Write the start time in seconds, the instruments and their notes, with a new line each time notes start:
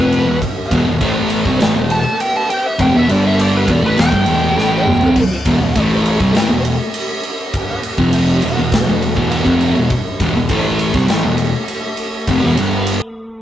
Already playing: picked electric bass F1, distorted electric guitar F2 C3 F3, lead electric guitar B4
0.12 ride
0.27 picked electric bass E1, distorted electric guitar E2 B2
0.42 kick, ride
0.71 picked electric bass E1, distorted electric guitar E2 B2, kick, ride
0.86 picked electric bass E1, distorted electric guitar E2 B2
1.01 picked electric bass A1, distorted electric guitar A2 E3 A3, kick, ride
1.30 ride
1.45 picked electric bass C2, distorted electric guitar C3 G3, kick, snare
1.60 picked electric bass A1, distorted electric guitar A2 E3, snare, ride
1.76 picked electric bass E1, distorted electric guitar E2 B2
1.90 lead electric guitar A5, ride
2.20 lead electric guitar G5, ride
2.36 lead electric guitar A5
2.50 lead electric guitar G5, ride
2.66 lead electric guitar E5
2.79 picked electric bass F1, distorted electric guitar F2 C3, lead electric guitar G5, kick, ride
2.93 picked electric bass E1, distorted electric guitar E2 B2, lead electric guitar E5
3.08 picked electric bass G1, distorted electric guitar G2 D3 G3, lead electric guitar D5, ride
3.27 lead electric guitar E5
3.39 lead electric guitar D5, ride
3.57 lead electric guitar B4
3.67 picked electric bass E1, distorted electric guitar E2 B2, kick, ride
3.72 lead electric guitar D5
3.82 picked electric bass A1, distorted electric guitar A2 E3
3.86 lead electric guitar B4
3.97 picked electric bass E1, distorted electric guitar E2 B2, lead electric guitar G5, snare, ride
4.12 picked electric bass G1, distorted electric guitar G2 D3, kick
4.26 picked electric bass E1, distorted electric guitar E2 B2 E3, ride
4.55 picked electric bass A1, distorted electric guitar A2 E3 A3, snare
4.86 picked electric bass E1, distorted electric guitar E2 B2, mid tom
5.01 picked electric bass F1, distorted electric guitar F2 C3, floor tom
5.16 kick, crash
5.45 picked electric bass E1, distorted electric guitar E2 B2, kick, ride
5.61 picked electric bass E1, distorted electric guitar E2 B2
5.75 picked electric bass A1, distorted electric guitar A2 E3 A3, kick, ride
6.06 ride
6.20 picked electric bass C2, distorted electric guitar C3 G3, kick, snare
6.34 picked electric bass A1, distorted electric guitar A2 E3, snare, ride
6.48 picked electric bass E1, distorted electric guitar E2 B2
6.65 ride
6.94 ride
7.23 ride
7.54 kick, ride
7.83 ride
7.98 picked electric bass F1, distorted electric guitar F2 C3 F3, kick
8.13 ride
8.42 picked electric bass E1, distorted electric guitar E2 B2, ride
8.57 picked electric bass E1, distorted electric guitar E2 B2
8.72 kick, snare, ride
8.86 picked electric bass E1, distorted electric guitar E2 B2
9.02 ride
9.16 picked electric bass E1, distorted electric guitar E2 B2 E3, kick
9.31 ride
9.45 picked electric bass F1, distorted electric guitar F2 C3 F3, kick
9.61 ride
9.75 picked electric bass E1, distorted electric guitar E2 B2
9.90 kick, ride
10.20 picked electric bass E1, distorted electric guitar E2 B2, kick, ride
10.35 picked electric bass E1, distorted electric guitar E2 B2
10.49 picked electric bass A1, distorted electric guitar A2 E3 A3, kick, ride
10.79 ride
10.94 picked electric bass C2, distorted electric guitar C3 G3, kick, snare
11.08 picked electric bass A1, distorted electric guitar A2 E3, snare, ride
11.23 picked electric bass E1, distorted electric guitar E2 B2
11.38 ride
11.68 ride
11.97 ride
12.27 picked electric bass F1, distorted electric guitar F2 C3, kick, ride
12.43 picked electric bass E1, distorted electric guitar E2 B2
12.57 picked electric bass G1, distorted electric guitar G2 D3 G3, ride
12.87 ride